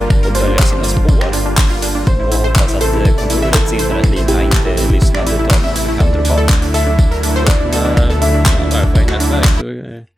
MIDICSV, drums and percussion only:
0, 0, Header, 1, 2, 480
1, 0, Start_track
1, 0, Tempo, 491803
1, 101, Time_signature, 4, 2, 24, 8
1, 9391, End_track
2, 0, Start_track
2, 0, Title_t, "Drums"
2, 100, Note_on_c, 9, 36, 123
2, 101, Note_on_c, 9, 26, 63
2, 102, Note_on_c, 9, 54, 86
2, 198, Note_off_c, 9, 36, 0
2, 199, Note_off_c, 9, 26, 0
2, 200, Note_off_c, 9, 54, 0
2, 224, Note_on_c, 9, 42, 44
2, 321, Note_off_c, 9, 42, 0
2, 338, Note_on_c, 9, 54, 68
2, 341, Note_on_c, 9, 46, 113
2, 435, Note_off_c, 9, 54, 0
2, 439, Note_off_c, 9, 46, 0
2, 577, Note_on_c, 9, 39, 127
2, 578, Note_on_c, 9, 38, 108
2, 580, Note_on_c, 9, 36, 119
2, 582, Note_on_c, 9, 54, 80
2, 675, Note_off_c, 9, 39, 0
2, 676, Note_off_c, 9, 38, 0
2, 678, Note_off_c, 9, 36, 0
2, 680, Note_off_c, 9, 54, 0
2, 813, Note_on_c, 9, 54, 68
2, 821, Note_on_c, 9, 46, 108
2, 911, Note_off_c, 9, 54, 0
2, 918, Note_off_c, 9, 46, 0
2, 943, Note_on_c, 9, 36, 65
2, 1041, Note_off_c, 9, 36, 0
2, 1060, Note_on_c, 9, 36, 119
2, 1061, Note_on_c, 9, 54, 93
2, 1158, Note_off_c, 9, 36, 0
2, 1159, Note_off_c, 9, 54, 0
2, 1182, Note_on_c, 9, 38, 53
2, 1183, Note_on_c, 9, 26, 64
2, 1280, Note_off_c, 9, 38, 0
2, 1281, Note_off_c, 9, 26, 0
2, 1297, Note_on_c, 9, 54, 59
2, 1301, Note_on_c, 9, 46, 106
2, 1394, Note_off_c, 9, 54, 0
2, 1399, Note_off_c, 9, 46, 0
2, 1537, Note_on_c, 9, 39, 122
2, 1541, Note_on_c, 9, 36, 125
2, 1541, Note_on_c, 9, 38, 126
2, 1541, Note_on_c, 9, 46, 85
2, 1635, Note_off_c, 9, 39, 0
2, 1638, Note_off_c, 9, 36, 0
2, 1639, Note_off_c, 9, 38, 0
2, 1639, Note_off_c, 9, 46, 0
2, 1778, Note_on_c, 9, 54, 70
2, 1781, Note_on_c, 9, 46, 118
2, 1876, Note_off_c, 9, 54, 0
2, 1878, Note_off_c, 9, 46, 0
2, 2021, Note_on_c, 9, 36, 125
2, 2023, Note_on_c, 9, 54, 90
2, 2118, Note_off_c, 9, 36, 0
2, 2121, Note_off_c, 9, 54, 0
2, 2260, Note_on_c, 9, 46, 115
2, 2261, Note_on_c, 9, 54, 72
2, 2358, Note_off_c, 9, 46, 0
2, 2359, Note_off_c, 9, 54, 0
2, 2497, Note_on_c, 9, 39, 123
2, 2501, Note_on_c, 9, 36, 127
2, 2502, Note_on_c, 9, 38, 105
2, 2503, Note_on_c, 9, 54, 90
2, 2594, Note_off_c, 9, 39, 0
2, 2598, Note_off_c, 9, 36, 0
2, 2599, Note_off_c, 9, 38, 0
2, 2601, Note_off_c, 9, 54, 0
2, 2623, Note_on_c, 9, 46, 66
2, 2624, Note_on_c, 9, 38, 56
2, 2721, Note_off_c, 9, 46, 0
2, 2722, Note_off_c, 9, 38, 0
2, 2740, Note_on_c, 9, 54, 65
2, 2741, Note_on_c, 9, 46, 110
2, 2837, Note_off_c, 9, 54, 0
2, 2838, Note_off_c, 9, 46, 0
2, 2978, Note_on_c, 9, 54, 91
2, 2980, Note_on_c, 9, 36, 125
2, 3075, Note_off_c, 9, 54, 0
2, 3078, Note_off_c, 9, 36, 0
2, 3103, Note_on_c, 9, 42, 43
2, 3200, Note_off_c, 9, 42, 0
2, 3220, Note_on_c, 9, 46, 117
2, 3223, Note_on_c, 9, 54, 70
2, 3318, Note_off_c, 9, 46, 0
2, 3321, Note_off_c, 9, 54, 0
2, 3351, Note_on_c, 9, 38, 40
2, 3449, Note_off_c, 9, 38, 0
2, 3456, Note_on_c, 9, 39, 122
2, 3460, Note_on_c, 9, 36, 127
2, 3460, Note_on_c, 9, 54, 98
2, 3465, Note_on_c, 9, 38, 120
2, 3554, Note_off_c, 9, 39, 0
2, 3558, Note_off_c, 9, 36, 0
2, 3558, Note_off_c, 9, 54, 0
2, 3563, Note_off_c, 9, 38, 0
2, 3697, Note_on_c, 9, 54, 63
2, 3700, Note_on_c, 9, 46, 117
2, 3795, Note_off_c, 9, 54, 0
2, 3797, Note_off_c, 9, 46, 0
2, 3940, Note_on_c, 9, 26, 58
2, 3940, Note_on_c, 9, 36, 120
2, 3945, Note_on_c, 9, 54, 95
2, 4038, Note_off_c, 9, 26, 0
2, 4038, Note_off_c, 9, 36, 0
2, 4043, Note_off_c, 9, 54, 0
2, 4063, Note_on_c, 9, 42, 47
2, 4160, Note_off_c, 9, 42, 0
2, 4179, Note_on_c, 9, 54, 65
2, 4180, Note_on_c, 9, 46, 112
2, 4277, Note_off_c, 9, 46, 0
2, 4277, Note_off_c, 9, 54, 0
2, 4416, Note_on_c, 9, 39, 116
2, 4420, Note_on_c, 9, 36, 119
2, 4424, Note_on_c, 9, 38, 120
2, 4426, Note_on_c, 9, 54, 81
2, 4514, Note_off_c, 9, 39, 0
2, 4518, Note_off_c, 9, 36, 0
2, 4522, Note_off_c, 9, 38, 0
2, 4523, Note_off_c, 9, 54, 0
2, 4657, Note_on_c, 9, 54, 68
2, 4660, Note_on_c, 9, 46, 112
2, 4754, Note_off_c, 9, 54, 0
2, 4757, Note_off_c, 9, 46, 0
2, 4783, Note_on_c, 9, 36, 62
2, 4880, Note_off_c, 9, 36, 0
2, 4900, Note_on_c, 9, 36, 119
2, 4900, Note_on_c, 9, 54, 89
2, 4998, Note_off_c, 9, 36, 0
2, 4998, Note_off_c, 9, 54, 0
2, 5022, Note_on_c, 9, 26, 60
2, 5025, Note_on_c, 9, 38, 59
2, 5120, Note_off_c, 9, 26, 0
2, 5123, Note_off_c, 9, 38, 0
2, 5140, Note_on_c, 9, 46, 113
2, 5143, Note_on_c, 9, 54, 67
2, 5237, Note_off_c, 9, 46, 0
2, 5240, Note_off_c, 9, 54, 0
2, 5376, Note_on_c, 9, 39, 116
2, 5378, Note_on_c, 9, 46, 90
2, 5380, Note_on_c, 9, 36, 127
2, 5384, Note_on_c, 9, 38, 119
2, 5473, Note_off_c, 9, 39, 0
2, 5476, Note_off_c, 9, 46, 0
2, 5477, Note_off_c, 9, 36, 0
2, 5481, Note_off_c, 9, 38, 0
2, 5617, Note_on_c, 9, 54, 71
2, 5620, Note_on_c, 9, 46, 113
2, 5714, Note_off_c, 9, 54, 0
2, 5717, Note_off_c, 9, 46, 0
2, 5860, Note_on_c, 9, 36, 114
2, 5860, Note_on_c, 9, 54, 80
2, 5957, Note_off_c, 9, 36, 0
2, 5958, Note_off_c, 9, 54, 0
2, 6096, Note_on_c, 9, 54, 74
2, 6100, Note_on_c, 9, 46, 105
2, 6194, Note_off_c, 9, 54, 0
2, 6198, Note_off_c, 9, 46, 0
2, 6336, Note_on_c, 9, 39, 116
2, 6338, Note_on_c, 9, 54, 90
2, 6340, Note_on_c, 9, 36, 118
2, 6343, Note_on_c, 9, 38, 114
2, 6434, Note_off_c, 9, 39, 0
2, 6435, Note_off_c, 9, 54, 0
2, 6437, Note_off_c, 9, 36, 0
2, 6441, Note_off_c, 9, 38, 0
2, 6460, Note_on_c, 9, 38, 58
2, 6463, Note_on_c, 9, 46, 61
2, 6558, Note_off_c, 9, 38, 0
2, 6561, Note_off_c, 9, 46, 0
2, 6580, Note_on_c, 9, 46, 103
2, 6581, Note_on_c, 9, 54, 66
2, 6678, Note_off_c, 9, 46, 0
2, 6679, Note_off_c, 9, 54, 0
2, 6820, Note_on_c, 9, 36, 117
2, 6823, Note_on_c, 9, 54, 85
2, 6918, Note_off_c, 9, 36, 0
2, 6920, Note_off_c, 9, 54, 0
2, 6946, Note_on_c, 9, 42, 43
2, 7044, Note_off_c, 9, 42, 0
2, 7059, Note_on_c, 9, 54, 64
2, 7060, Note_on_c, 9, 46, 108
2, 7157, Note_off_c, 9, 54, 0
2, 7158, Note_off_c, 9, 46, 0
2, 7177, Note_on_c, 9, 38, 46
2, 7274, Note_off_c, 9, 38, 0
2, 7296, Note_on_c, 9, 39, 113
2, 7298, Note_on_c, 9, 38, 126
2, 7300, Note_on_c, 9, 36, 123
2, 7302, Note_on_c, 9, 54, 90
2, 7394, Note_off_c, 9, 39, 0
2, 7395, Note_off_c, 9, 38, 0
2, 7397, Note_off_c, 9, 36, 0
2, 7400, Note_off_c, 9, 54, 0
2, 7540, Note_on_c, 9, 46, 112
2, 7541, Note_on_c, 9, 54, 67
2, 7638, Note_off_c, 9, 46, 0
2, 7639, Note_off_c, 9, 54, 0
2, 7779, Note_on_c, 9, 54, 90
2, 7780, Note_on_c, 9, 26, 60
2, 7780, Note_on_c, 9, 36, 115
2, 7876, Note_off_c, 9, 54, 0
2, 7878, Note_off_c, 9, 26, 0
2, 7878, Note_off_c, 9, 36, 0
2, 7906, Note_on_c, 9, 42, 39
2, 8003, Note_off_c, 9, 42, 0
2, 8018, Note_on_c, 9, 54, 72
2, 8020, Note_on_c, 9, 46, 105
2, 8115, Note_off_c, 9, 54, 0
2, 8118, Note_off_c, 9, 46, 0
2, 8256, Note_on_c, 9, 39, 115
2, 8259, Note_on_c, 9, 38, 116
2, 8260, Note_on_c, 9, 36, 115
2, 8263, Note_on_c, 9, 54, 87
2, 8354, Note_off_c, 9, 39, 0
2, 8356, Note_off_c, 9, 38, 0
2, 8358, Note_off_c, 9, 36, 0
2, 8360, Note_off_c, 9, 54, 0
2, 8500, Note_on_c, 9, 46, 106
2, 8503, Note_on_c, 9, 54, 66
2, 8598, Note_off_c, 9, 46, 0
2, 8600, Note_off_c, 9, 54, 0
2, 8623, Note_on_c, 9, 36, 61
2, 8720, Note_off_c, 9, 36, 0
2, 8737, Note_on_c, 9, 54, 85
2, 8740, Note_on_c, 9, 36, 107
2, 8834, Note_off_c, 9, 54, 0
2, 8838, Note_off_c, 9, 36, 0
2, 8863, Note_on_c, 9, 26, 65
2, 8866, Note_on_c, 9, 38, 56
2, 8961, Note_off_c, 9, 26, 0
2, 8964, Note_off_c, 9, 38, 0
2, 8981, Note_on_c, 9, 46, 106
2, 8988, Note_on_c, 9, 54, 62
2, 9078, Note_off_c, 9, 46, 0
2, 9085, Note_off_c, 9, 54, 0
2, 9216, Note_on_c, 9, 39, 115
2, 9216, Note_on_c, 9, 46, 79
2, 9220, Note_on_c, 9, 36, 124
2, 9221, Note_on_c, 9, 38, 124
2, 9313, Note_off_c, 9, 46, 0
2, 9314, Note_off_c, 9, 39, 0
2, 9318, Note_off_c, 9, 36, 0
2, 9319, Note_off_c, 9, 38, 0
2, 9391, End_track
0, 0, End_of_file